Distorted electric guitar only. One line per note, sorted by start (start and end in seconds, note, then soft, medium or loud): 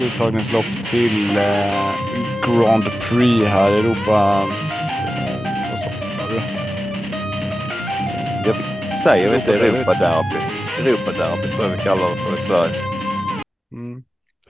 0.00 0.12 C#2 medium
0.00 0.12 G#2 loud
0.00 0.13 C#3 loud
0.14 0.21 C2 medium
0.14 0.21 G2 medium
0.22 0.37 C2 medium
0.22 0.37 G2 medium
0.39 0.48 C2 medium
0.39 0.49 G2 medium
0.49 0.57 F#2 medium
0.49 0.58 C#3 loud
0.58 0.67 D#2 medium
0.58 0.67 A#2 loud
0.67 0.75 C2 medium
0.67 0.75 G2 medium
0.76 0.85 C2 medium
0.76 0.86 G2 medium
0.85 0.94 F#2 medium
0.85 0.95 C#3 loud
0.95 1.04 C2 medium
0.95 1.05 G2 loud
1.05 1.13 F#2 medium
1.05 1.14 C#3 loud
1.14 1.32 G#2 medium
1.14 1.32 D#3 loud
1.14 1.33 G#3 loud
1.33 1.51 C2 loud
1.33 1.51 G2 loud
1.33 1.52 C3 loud
1.51 1.69 G#2 medium
1.51 1.70 D#3 loud
1.51 1.70 G#3 loud
1.69 1.87 C2 medium
1.69 1.88 G2 loud
1.69 1.89 C3 medium
1.88 1.96 C2 medium
1.88 1.96 G2 medium
1.88 1.98 C3 loud
1.97 2.06 C2 medium
1.97 2.06 G2 medium
2.07 2.15 C2 medium
2.07 2.14 G2 medium
2.16 2.24 C2 medium
2.16 2.25 G2 medium
2.25 2.43 C2 medium
2.25 2.43 G2 medium
2.45 2.52 C2 medium
2.45 2.52 G2 medium
2.53 2.60 C2 medium
2.53 2.61 G2 medium
2.62 2.80 C2 medium
2.62 2.80 G2 medium
2.82 2.92 C2 medium
2.82 2.91 G2 medium
2.92 2.99 C2 medium
2.92 3.00 G2 medium
3.00 3.10 C2 medium
3.00 3.09 G2 medium
3.11 3.19 C2 medium
3.11 3.18 G2 medium
3.19 3.28 C2 medium
3.19 3.28 G2 medium
3.29 3.37 C2 medium
3.29 3.37 G2 medium
3.38 3.47 C2 medium
3.38 3.46 G2 medium
3.48 3.56 C2 medium
3.48 3.55 G2 medium
3.57 3.66 C2 medium
3.57 3.66 G2 medium
3.67 3.76 C2 medium
3.67 3.76 G2 medium
3.77 3.93 C2 medium
3.77 3.93 G2 medium
3.95 4.04 C2 medium
3.95 4.03 G2 medium
4.04 4.13 C2 medium
4.04 4.14 G2 medium
4.14 4.31 C2 medium
4.14 4.31 G2 medium
4.33 4.40 C2 medium
4.33 4.40 G2 medium
4.41 4.50 C2 medium
4.41 4.51 G2 medium
4.51 4.59 G#2 medium
4.51 4.59 D#3 medium
4.51 4.60 G#3 loud
4.61 4.67 G#2 medium
4.61 4.69 D#3 medium
4.69 4.77 G#2 medium
4.69 4.78 D#3 medium
4.69 4.78 G#3 loud
4.80 4.87 G#2 medium
4.80 4.88 D#3 medium
4.87 4.96 C2 medium
4.87 4.96 G2 loud
4.87 4.97 C3 loud
4.97 5.05 C2 medium
4.97 5.05 G2 medium
5.06 5.16 C2 medium
5.06 5.15 G2 medium
5.16 5.25 C2 medium
5.16 5.25 G2 medium
5.27 5.43 C2 medium
5.27 5.43 G2 medium
5.46 5.54 C2 medium
5.46 5.54 G2 medium
5.55 5.63 C2 medium
5.55 5.64 G2 medium
5.64 5.80 C2 medium
5.64 5.81 G2 medium
5.83 5.91 C2 medium
5.83 5.90 G2 medium
5.92 6.01 C2 medium
5.92 6.00 G2 medium
6.02 6.09 C2 medium
6.02 6.09 G2 medium
6.10 6.19 C2 medium
6.10 6.18 G2 medium
6.19 6.29 C2 medium
6.19 6.28 G2 medium
6.30 6.38 C2 medium
6.30 6.38 G2 medium
6.39 6.47 C2 medium
6.39 6.47 G2 medium
6.48 6.57 C2 medium
6.48 6.57 G2 medium
6.58 6.67 C2 medium
6.58 6.66 G2 medium
6.67 6.76 C2 medium
6.67 6.76 G2 medium
6.77 6.93 C2 medium
6.77 6.93 G2 medium
6.95 7.03 C2 medium
6.95 7.02 G2 medium
7.04 7.11 C2 medium
7.04 7.12 G2 medium
7.12 7.29 C2 medium
7.12 7.29 G2 medium
7.32 7.41 C2 medium
7.32 7.40 G2 medium
7.42 7.50 C2 medium
7.42 7.50 G2 medium
7.52 7.60 C2 medium
7.52 7.59 G2 medium
7.60 7.69 C2 medium
7.60 7.69 G2 medium
7.70 7.77 A#2 medium
7.70 7.78 F3 loud
7.70 7.78 A#3 medium
7.79 7.88 A#2 medium
7.79 7.88 F3 medium
7.90 7.96 C2 medium
7.90 7.97 G2 medium
7.90 7.97 C3 loud
7.99 8.07 C2 medium
7.99 8.07 G2 medium
8.09 8.17 C2 medium
8.09 8.17 G2 medium
8.18 8.25 C2 medium
8.18 8.26 G2 medium
8.26 8.42 C2 medium
8.26 8.42 G2 medium
8.45 8.54 C2 medium
8.45 8.53 G2 medium
8.54 8.63 C2 medium
8.54 8.62 G2 medium
8.64 8.80 C2 medium
8.64 8.80 G2 medium
8.82 8.90 C2 medium
8.82 8.90 G2 medium
8.91 9.00 C2 medium
8.91 9.00 G2 medium
9.01 9.08 C2 medium
9.01 9.08 G2 medium
9.09 9.18 C2 medium
9.09 9.18 G2 medium
9.20 9.27 C2 medium
9.20 9.27 G2 medium
9.28 9.36 C2 medium
9.28 9.37 G2 medium
9.38 9.46 C2 medium
9.38 9.46 G2 medium
9.47 9.56 C2 medium
9.47 9.56 G2 medium
9.57 9.66 C2 medium
9.57 9.65 G2 medium
9.66 9.75 C2 medium
9.66 9.75 G2 medium
9.76 9.92 C2 medium
9.76 9.92 G2 medium
9.93 10.02 C2 medium
9.93 10.01 G2 medium
10.02 10.11 C2 medium
10.02 10.11 G2 medium
10.12 10.29 C2 medium
10.12 10.29 G2 medium
10.30 10.39 C2 medium
10.30 10.39 G2 medium
10.40 10.48 C2 medium
10.40 10.49 G2 medium
10.48 10.57 G#2 medium
10.48 10.57 D#3 medium
10.48 10.57 G#3 medium
10.58 10.66 G#2 medium
10.58 10.67 D#3 medium
10.67 10.75 G#2 medium
10.67 10.76 D#3 medium
10.67 10.76 G#3 loud
10.78 10.85 G#2 medium
10.78 10.85 D#3 medium
10.85 10.94 C2 medium
10.85 10.94 G2 loud
10.85 10.95 C3 loud
10.96 11.05 C2 medium
10.96 11.05 G2 medium
11.06 11.14 C2 medium
11.06 11.14 G2 medium
11.15 11.23 C2 medium
11.15 11.23 G2 medium
11.24 11.41 C2 medium
11.24 11.41 G2 medium
11.43 11.51 C2 medium
11.43 11.50 G2 medium
11.52 11.59 C2 medium
11.52 11.59 G2 medium
11.60 11.77 C2 medium
11.60 11.78 G2 medium
11.79 11.88 C2 medium
11.79 11.87 G2 medium
11.89 11.98 C2 medium
11.89 11.98 G2 medium
11.99 12.07 C2 medium
11.99 12.07 G2 medium
12.08 12.18 C2 medium
12.08 12.17 G2 medium
12.18 12.26 C2 medium
12.18 12.26 G2 medium
12.27 12.36 C2 medium
12.27 12.36 G2 medium
12.37 12.45 C2 medium
12.37 12.45 G2 medium
12.46 12.54 C2 medium
12.46 12.53 G2 medium
12.55 12.63 C2 medium
12.55 12.62 G2 medium
12.64 12.72 C2 medium
12.64 12.73 G2 medium
12.73 12.90 C2 medium
12.73 12.90 G2 medium
12.92 13.00 C2 medium
12.92 13.00 G2 medium
13.01 13.09 C2 medium
13.01 13.09 G2 medium
13.10 13.27 C2 medium
13.10 13.27 G2 medium
13.28 13.37 C2 medium
13.28 13.37 G2 medium
13.38 13.43 C2 medium
13.38 13.43 G2 medium